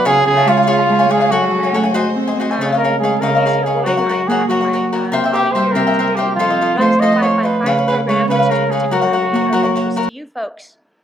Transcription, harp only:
0.05 C#3
0.26 C#3
0.46 G#3
0.89 G#3
1.09 G#3
1.30 F#3
1.51 F#3
1.72 A3
2.16 C4
2.37 C4
2.58 C#3
3.00 G#3
3.21 C#3
3.85 F#3
4.28 A#3
4.49 F#3
5.12 C3
5.54 G3
5.75 C3
6.36 F3
6.78 A3
6.99 F3
7.63 C#3
8.07 G#3
8.28 C#3
8.90 F#3
9.32 A#3
9.53 F#3

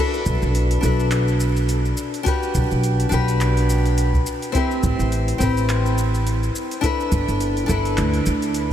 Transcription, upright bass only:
0.26 B1
0.42 B1
0.83 B1
2.55 B1
2.71 B1
3.12 B1
4.83 A1
4.99 A1
5.40 A1
7.12 G1
7.28 G1
7.69 G1
7.98 D2
8.26 D2

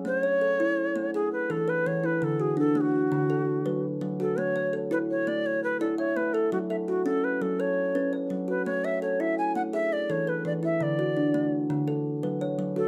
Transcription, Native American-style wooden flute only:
0.07 C5
0.22 C#5
1.15 G#4
1.33 B4
1.51 A4
1.69 B4
1.87 C#5
2.05 B4
2.24 A4
2.41 G#4
2.59 A4
2.77 F#4 G#4
4.21 A4
4.39 C#5
4.92 B4
5.11 C#5
5.28 D5
5.46 C#5
5.64 B4
5.80 A4
5.98 C#5
6.16 B4
6.33 A4
6.52 F#4
6.70 E5
6.88 F#4
7.06 A4
7.24 B4
7.42 A4
7.60 C#5
8.49 B4
8.66 C#5
8.85 E5
9.02 C#5
9.20 E5
9.38 G#5
9.56 F#5
9.74 E5
9.93 D5
10.11 C#5
10.29 B4
10.47 D5
10.65 E5
10.83 D5
12.77 A4

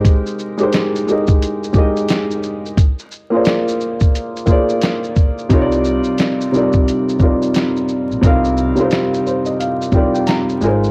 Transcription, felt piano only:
Already playing: G#3 D#4 G4 A#4 C5
0.57 G#3 D#4 G4
0.62 A#4 C5
1.07 G#3 D#4 G4
1.11 A#4 D#5
1.73 G#3 D#4 G4
1.77 A#4 D#5
3.30 A#3 F4 G#4
3.35 C5 D5
4.46 A#3 F4 G#4
4.50 C5 D5
5.49 C3 G3 D#4 F4
5.54 A#4 C#5
5.61 D5
6.52 C3 G3 D#4 F4
6.56 A#4 D5
7.19 C3 G3 D#4 F4
7.23 A#4 D5
8.21 C3 G3 D#4 F4
8.26 A#4 F5
8.75 C3 G3 D#4 F4
8.80 A#4 C5
9.27 C5
9.46 D#5
9.60 F5
9.92 C3 G3 D#4 F4 G5
9.96 A#4 D5
10.14 G5
10.27 A#5
10.61 G#3 D#4 F4 A#4 G#5
10.67 C5

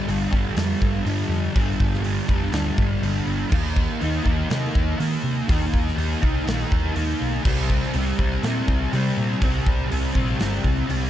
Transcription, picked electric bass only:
0.08 G1
0.32 G1
0.57 F2
0.82 G1
1.06 G2
1.29 F2
1.56 G1
1.80 G1
2.01 G1
2.29 F1
2.52 D2
2.78 G1
3.02 G1
3.26 G1
3.52 D#2
4.02 D#2
4.25 D#2
4.51 C3
4.75 D#2
5.00 D#3
5.24 C3
5.49 D#2
5.73 D#2
5.97 D#2
6.22 C2
6.47 A#1
6.72 D#2
6.96 D#2
7.21 B1
7.45 C2
7.94 C2
8.19 C2
8.43 A#2
8.68 C2
8.93 C3
9.17 A#2
9.42 C2
9.67 C2
9.92 C2
10.15 A#1
10.41 G1
10.64 C2
10.89 C2

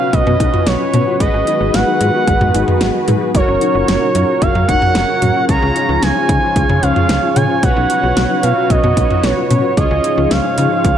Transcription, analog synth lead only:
Already playing: F5
0.13 D#5
0.66 C#5
1.20 D#5
1.74 F#5
3.35 C#5
4.42 F5
4.68 F#5
5.48 A#5
6.02 G#5
6.82 F5
7.36 G#5
7.63 F#5
8.43 F5
8.70 D#5
9.24 C#5
9.77 D#5
10.31 F5

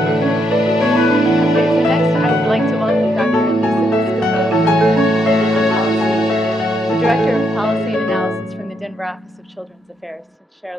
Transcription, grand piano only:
Already playing: F#5
0.22 C#5
0.51 D5
0.81 C#5
0.96 B4
1.25 F#5
1.55 D5
1.85 E5
2.15 B4
2.29 F#5
2.59 C#5
2.88 D5
3.18 C#5
3.34 A4
3.63 G#5
3.92 E5
4.22 F#5
4.52 A4
4.67 G#5
4.97 C#5
5.26 E5
5.56 C#5
5.71 A4
6.01 G#5
6.30 E5
6.59 F#5
6.90 A4
7.04 G#5
7.34 C#5
7.64 E5
7.94 C#5
8.08 C#5

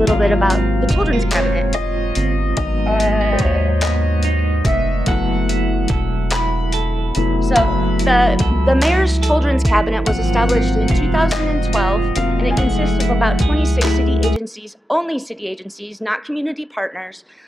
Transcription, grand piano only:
0.08 C3 F#3 A#3 F4 F5
1.33 C#5
1.75 D#5
2.57 F#3 B3 D#4 D#5
3.33 C5
3.41 C#5
3.82 D#5
4.66 E5
5.08 F#3 A3 B3 E4 F#5
6.32 B5
7.17 F#3 A3 B3 E4
7.57 F#3 A3 B3 E4 B5
10.07 F3 F#3 A#3 C4 F#5
11.32 D#5
12.17 F#3 A#3 C4 F4 F5
12.51 G#5
12.58 G#3 A3 E4 F#5
13.84 G#3 A3 E4

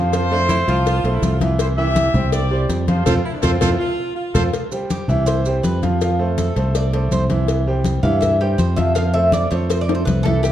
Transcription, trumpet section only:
Already playing: F4 C5
1.60 E4 C5
1.78 G4 E5
2.33 G4 D5
2.88 F4 C5
3.06 F4 A4 C5
3.42 F4 A4 C5
3.61 F4 A4 C5
4.35 F4 A4 C5

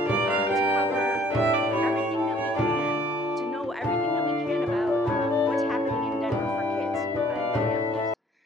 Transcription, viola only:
0.08 D5
0.30 F5
0.49 G5
0.92 G5
1.33 E5
1.54 D5
1.73 C#5
1.95 C#5
2.16 A4
2.36 C#5
2.57 D5
3.84 A4
4.27 D5
4.68 A4
5.07 A4
5.90 C#5
6.33 B4
6.73 B4
6.93 C#5
7.15 D5
7.56 A4
7.96 A4

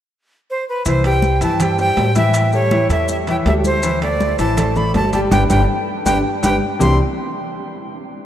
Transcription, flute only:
0.50 C5
0.69 B4
0.87 C5
1.06 G5
1.43 A5
1.62 G5
1.80 G5
2.17 E5
2.54 C#5
2.91 E5
3.11 E5
3.30 G5
3.47 E5
3.66 C5
4.03 D5
4.40 A5
4.77 B5
4.95 A5
5.14 A5
5.32 G5
5.50 G5
6.06 G5
6.44 G5
6.81 C6

